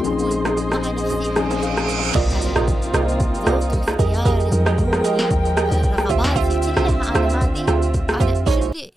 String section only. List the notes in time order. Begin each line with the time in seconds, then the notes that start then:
Already playing: C6
0.04 G#4 C5 D#5
2.15 C3 A#3 C4 D#4 F4
3.99 F3 G#3 A#4 G5
6.10 D3 C4 F4 E5
8.47 G#3 A#3 C#4